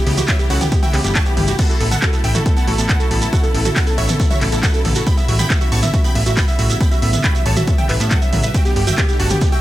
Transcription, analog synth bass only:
0.07 C#2
0.50 C#2
0.94 C#2
1.04 G1
1.37 G1
1.81 A1
2.24 A1
2.67 A1
2.78 A1
3.11 A1
3.54 A1
3.98 A1
4.41 A1
4.52 A1
4.85 A1
5.28 A1
5.72 A1
6.15 A1
6.26 A1
6.59 A1
7.02 A1
7.46 A1
7.89 A1
8.00 A2
8.33 A1
8.76 G1
9.20 G1

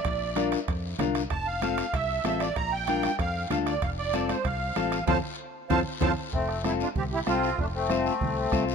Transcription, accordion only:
Already playing: D5
1.31 A5
1.47 F5
1.94 E5
2.26 E5
2.41 D5
2.56 A#5
2.72 G5
3.20 F5
3.51 F5
3.67 D5
3.83 F5
3.98 D5
4.30 C5
4.45 F5
5.07 C5 F5 A5
5.70 C5 F5 A5
6.02 C5 F5 A5
6.33 A3 C4
6.66 C4 E4
6.82 D4 F4
6.97 C4 G4
7.13 E4 G4
7.27 C4 F4
7.59 A3 D4
7.74 A3 C4

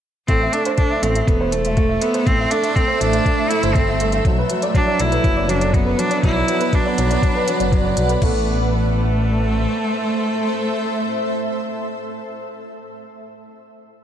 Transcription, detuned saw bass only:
0.28 A1
1.02 A1
1.28 E1
2.27 A1
3.01 A1
3.63 G1
4.25 B1
5.00 B1
5.24 F#1
6.23 B1
6.98 B1
7.60 F#1
7.97 B1
8.22 A1

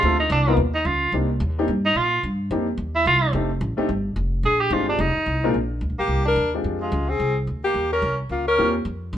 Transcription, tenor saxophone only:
Already playing: F4
0.20 D#4
0.32 D4
0.74 D#4
0.86 F4
1.85 D#4
1.96 F4
2.95 E4
3.07 F4
4.45 G#4
4.60 G4
4.73 F4
4.89 D4
5.00 D#4
5.99 A#3
6.25 D4
6.81 G#3
7.09 C4
7.64 A#3
7.92 C#4
8.31 A#3
8.48 C#4

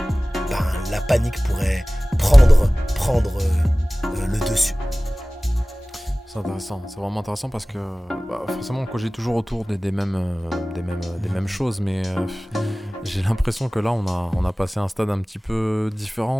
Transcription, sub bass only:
0.09 D#1
1.36 A#1
1.62 A#1
1.87 D#1
2.12 D#1
3.14 A#1
3.40 D#2
3.90 D#1
4.16 D#1
5.43 A#1
6.07 F#1
14.33 D#1

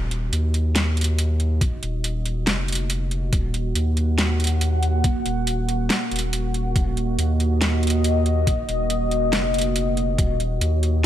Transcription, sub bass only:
Already playing: D#1
0.33 D#2
1.83 D#1
2.47 F1
3.33 D#1
3.76 D#2
5.26 D#1
6.11 D#1
6.76 D#1
7.19 D#2
8.69 D#1
9.33 F1
10.18 D#1
10.61 D#2

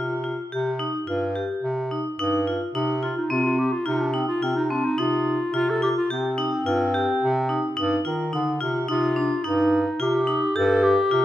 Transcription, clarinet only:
3.03 F4
3.17 D#4
3.32 F4
3.45 F4
3.59 G4
3.73 F4
3.86 D#4
4.01 D4
4.14 C4
4.28 F4
4.43 C4
4.56 D#4
4.71 D4
4.85 D#4
5.00 F4
5.56 F4
5.70 A4
5.83 G4
5.98 F4
6.12 C4
8.90 F4
9.45 D#4
10.02 G4
10.56 A4
10.83 G4

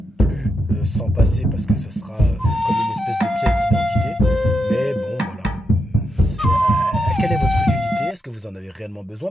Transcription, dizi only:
2.39 C6
2.45 A#5
2.91 A#5
2.98 G5
3.23 F5
3.72 F5
4.23 C5
6.39 D#6
6.44 C6
6.93 A#5
7.17 G5
7.68 F5

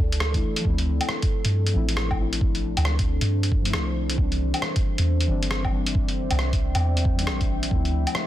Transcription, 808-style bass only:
0.00 D2
0.65 D2
1.45 G2
1.75 A1
2.78 D2
3.22 G2
3.74 C2
4.18 C2
4.99 E2
5.29 G1
6.32 C2
6.75 E2
7.28 A#1
7.71 D2

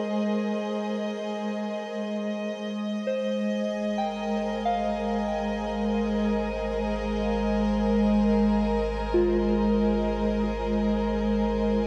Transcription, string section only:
Already playing: G#3 G#4 A#4 C5 D#5
2.64 G#3
3.29 G#4
3.99 A#4
4.37 C5

